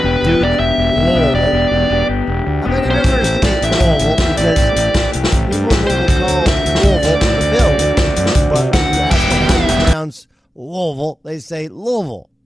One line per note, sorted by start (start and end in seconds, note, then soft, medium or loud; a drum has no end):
0.00 0.15 E1 medium
0.00 0.39 B3 medium
0.00 0.24 D4 medium
0.00 0.44 B4 medium
0.05 0.21 G4 medium
0.21 0.33 E1 medium
0.21 0.41 D4 soft
0.21 0.41 G4 medium
0.40 0.52 E1 medium
0.40 1.15 B3 medium
0.40 0.60 D4 medium
0.40 0.58 G4 medium
0.40 0.59 D5 medium
0.58 0.71 E1 medium
0.58 1.15 D4 soft
0.58 1.17 G4 medium
0.58 1.34 E5 medium
0.77 0.89 E1 medium
0.96 1.08 E1 medium
1.14 1.26 B1 medium
1.14 1.51 B3 medium
1.14 1.35 D4 medium
1.14 1.34 G4 medium
1.34 1.46 E1 medium
1.34 1.52 D4 soft
1.34 1.54 G4 medium
1.34 2.06 D5 medium
1.52 1.64 E1 medium
1.52 1.88 B3 medium
1.52 1.72 D4 medium
1.52 1.71 G4 medium
1.71 1.83 E1 medium
1.71 1.90 D4 medium
1.71 1.92 G4 medium
1.90 2.02 E1 medium
1.90 2.28 B3 medium
1.90 2.10 D4 medium
1.90 2.08 G4 medium
2.08 2.21 G1 medium
2.08 2.66 D4 soft
2.08 2.68 G4 medium
2.27 2.39 E1 medium
2.47 2.59 D2 medium
2.65 2.78 E1 medium
2.65 3.03 B3 medium
2.65 2.86 D4 medium
2.65 2.85 G4 medium
2.85 2.97 B1 medium
2.85 3.05 D4 soft
2.85 3.06 G4 medium
2.90 3.47 C5 medium
3.04 3.16 A1 medium
3.04 3.42 E3 medium
3.04 3.25 A3 medium
3.04 3.24 C4 medium
3.04 3.23 G4 medium
3.04 kick medium
3.04 closed hi-hat medium
3.22 3.34 A1 medium
3.22 3.42 A3 medium
3.22 3.43 C4 medium
3.22 3.45 G4 medium
3.22 closed hi-hat medium
3.42 3.54 A1 medium
3.42 4.18 E3 medium
3.42 3.63 A3 medium
3.42 3.62 C4 medium
3.42 3.61 G4 medium
3.42 3.63 D5 medium
3.42 kick loud
3.42 snare medium
3.42 closed hi-hat medium
3.61 3.73 A1 medium
3.61 4.19 A3 soft
3.61 4.20 C4 soft
3.61 4.20 G4 medium
3.61 4.37 E5 medium
3.61 closed hi-hat medium
3.71 snare medium
3.80 3.92 A1 medium
3.80 kick medium
3.80 closed hi-hat medium
3.99 4.11 A1 medium
3.99 closed hi-hat medium
4.18 4.30 E2 medium
4.18 4.54 E3 medium
4.18 4.39 A3 medium
4.18 4.38 C4 medium
4.18 4.35 G4 medium
4.18 kick medium
4.18 snare medium
4.18 closed hi-hat medium
4.37 4.49 A1 medium
4.37 4.56 A3 medium
4.37 4.57 C4 medium
4.37 4.57 G4 medium
4.37 5.09 D5 medium
4.37 closed hi-hat medium
4.55 4.68 A1 medium
4.55 4.92 E3 medium
4.55 4.77 A3 medium
4.55 4.76 C4 medium
4.55 4.74 G4 medium
4.55 kick medium
4.55 closed hi-hat medium
4.75 4.87 A1 medium
4.75 4.94 A3 soft
4.75 4.94 C4 medium
4.75 4.95 G4 medium
4.75 closed hi-hat medium
4.93 5.06 A1 medium
4.93 5.32 E3 medium
4.93 5.15 A3 medium
4.93 5.13 C4 medium
4.93 5.11 G4 medium
4.93 kick medium
4.93 snare loud
4.93 closed hi-hat medium
5.12 5.26 C2 medium
5.12 5.69 A3 soft
5.12 5.70 C4 medium
5.12 5.69 G4 medium
5.12 closed hi-hat medium
5.24 snare medium
5.32 5.44 A1 medium
5.32 kick medium
5.32 closed hi-hat medium
5.52 5.63 G2 medium
5.52 closed hi-hat medium
5.69 5.82 A1 medium
5.69 6.06 E3 medium
5.69 5.90 A3 medium
5.69 5.89 C4 medium
5.69 5.86 G4 medium
5.69 kick medium
5.69 snare medium
5.69 closed hi-hat medium
5.87 6.01 C2 medium
5.87 6.06 A3 medium
5.87 6.07 C4 medium
5.87 6.06 G4 medium
5.87 6.47 C5 medium
5.87 closed hi-hat medium
6.06 6.20 D2 medium
6.06 6.43 A3 medium
6.06 6.27 C4 medium
6.06 6.25 F#4 medium
6.06 kick loud
6.06 closed hi-hat medium
6.25 6.38 D2 medium
6.25 6.45 C4 soft
6.25 6.46 F#4 medium
6.25 closed hi-hat medium
6.44 6.58 D2 medium
6.44 7.19 A3 medium
6.44 6.65 C4 medium
6.44 6.62 F#4 medium
6.44 6.83 E5 medium
6.44 kick loud
6.44 snare loud
6.44 closed hi-hat medium
6.62 6.77 D2 medium
6.62 7.20 C4 soft
6.62 7.21 F#4 medium
6.62 closed hi-hat soft
6.75 snare medium
6.83 6.95 D2 medium
6.83 8.70 D5 medium
6.83 kick loud
6.83 closed hi-hat medium
7.03 7.14 D2 medium
7.03 snare soft
7.03 closed hi-hat medium
7.20 7.33 A2 medium
7.20 7.56 A3 medium
7.20 7.40 C4 medium
7.20 7.37 F#4 medium
7.20 kick medium
7.20 snare medium
7.20 closed hi-hat medium
7.39 7.52 D2 medium
7.39 7.57 C4 medium
7.39 7.59 F#4 medium
7.39 closed hi-hat soft
7.57 7.71 D2 medium
7.57 7.95 A3 medium
7.57 7.78 C4 medium
7.57 7.76 F#4 medium
7.57 kick medium
7.57 closed hi-hat medium
7.77 7.90 D2 medium
7.77 7.96 C4 soft
7.77 7.97 F#4 medium
7.77 closed hi-hat medium
7.97 8.09 D2 medium
7.97 8.35 A3 medium
7.97 8.17 C4 medium
7.97 8.15 F#4 medium
7.97 kick loud
7.97 snare medium
7.97 closed hi-hat medium
8.16 8.28 F#2 medium
8.16 8.73 C4 soft
8.16 8.74 F#4 medium
8.16 closed hi-hat medium
8.26 snare medium
8.35 8.47 D2 medium
8.35 kick medium
8.35 closed hi-hat medium
8.54 8.66 C3 medium
8.54 closed hi-hat medium
8.73 8.85 D2 medium
8.73 9.10 A3 medium
8.73 8.93 C4 medium
8.73 8.91 F#4 medium
8.73 9.09 F#5 medium
8.73 kick medium
8.73 snare medium
8.73 closed hi-hat medium
8.92 9.04 D2 medium
8.92 9.12 C4 medium
8.92 9.11 F#4 medium
8.92 closed hi-hat medium
9.11 9.29 E1 medium
9.11 9.70 E3 medium
9.11 9.93 G3 medium
9.11 9.70 B3 medium
9.11 9.69 E4 medium
9.11 9.68 G4 medium
9.11 9.47 G5 medium
9.11 kick medium
9.11 crash loud
9.30 9.48 E1 medium
9.30 closed hi-hat medium
9.49 9.67 E1 medium
9.49 9.84 E5 medium
9.49 kick loud
9.49 snare loud
9.49 closed hi-hat medium
9.68 9.86 E1 medium
9.68 9.93 E3 medium
9.68 9.93 B3 medium
9.68 9.93 E4 medium
9.68 9.93 G4 medium
9.68 closed hi-hat medium
9.79 snare soft
9.86 9.93 E1 medium
9.86 9.93 E5 medium
9.86 kick loud
9.86 closed hi-hat medium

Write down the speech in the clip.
Duke Louisville. I mean, I've never understood the Louisville because people in Louisville call Louisville the Ville, but if you ask them how you pronounce Louisville, they say Louisville.